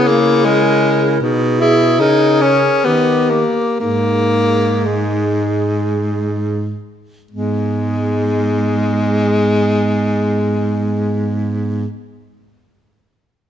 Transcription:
Already playing: C#3 E4 G#4
0.08 A#3
0.45 G#3 A#4
1.21 B2 D#4 G#4
1.60 E4 G#4
1.99 C#3 D#4 A#4
2.42 C#4
2.84 D#3 B3 G4
3.30 A#3
3.80 G#2 A#3 D#4 G#4
4.87 G#3
7.31 G#2 G#3 B3 G#4

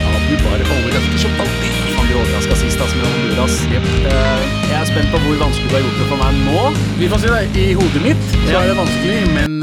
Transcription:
Already playing: D#2 D#3 G3 A#3 D#4 G4 D#5
0.12 D#3 G3 A#3 D#4 G4, closed hi-hat
0.39 D#2 D#3 G3 A#3 D#4 G4, kick, closed hi-hat
0.64 D#3 G3 A#3 D#4 G4 C5, closed hi-hat
0.91 D#2 D#3 G3 A#3 D#4 G4 A#4, snare, closed hi-hat
1.17 D#3 G3 A#3 D#4 G4, closed hi-hat
1.45 A#1 D#3 G3 A#3 D#4 G4, closed hi-hat
1.71 D#3 G3 A#3 D#4 G4, closed hi-hat
1.98 D#2 D#3 G3 A#3 D#4 G4, kick, closed hi-hat
2.24 D#3 G3 A#3 D#4 G4, closed hi-hat
2.51 D#2 D#3 G3 A#3 D#4 G4, kick, closed hi-hat
2.78 D#2 D#3 G3 A#3 D#4 G4, closed hi-hat
3.04 C#3 D#3 G3 A#3 D#4 G4, snare, closed hi-hat
3.30 D#2 D#3 G3 A#3 D#4 G4, closed hi-hat
3.57 D#2 D#3 G3 A#3 D#4 G4, high tom
3.70 mid tom
3.83 D#2 D#3 G3 A#3 D#4 G4, snare
3.97 kick
4.10 G#1 G#2 D#3 G#3 G#4, kick, crash
4.25 B4
4.36 G#1 G#2 D#3 G#3 D#5, open hi-hat
4.63 G#1 G#2 D#3 C4, snare, open hi-hat
4.90 G#1 G#2 D#3 G#3 D#4, open hi-hat
5.03 kick
5.16 G#1 G#2 D#3 G#3 B4, kick, open hi-hat
5.30 G#4
5.43 G#1 G#2 D#3 C4, kick, open hi-hat
5.69 G#1 G#2 D#3 G#3 G#4, snare, open hi-hat
5.96 G#1 G#2 D#3 C4, snare, open hi-hat
6.22 G#1 G#2 D#3 G#3, kick, open hi-hat
6.49 G#1 G#2 D#3 G#3, open hi-hat
6.75 G#1 G#2 D#3 C4, snare, open hi-hat
7.01 G#1 G#2 D#3 G#3 D#4, open hi-hat
7.15 kick
7.28 G#1 G#2 D#3 G#3, kick, open hi-hat
7.54 G#1 G#2 D#3 C4, kick, open hi-hat
7.80 G#1 G#2 D#3 G#3, snare, open hi-hat
8.07 G#1 G#2 D#3 C4, open hi-hat
8.20 snare
8.33 F#1 F#3 A#3 C#4 G#4, kick, open hi-hat
8.48 C#5
8.59 F#1 F#3 A#3 D#5, open hi-hat
8.86 F#1 F#3 A#3 C#4, snare, open hi-hat
9.12 F#1 F#3 A#3 C#4 F#4, open hi-hat
9.26 kick
9.39 F#1 F#3 A#3 C#5, kick, open hi-hat

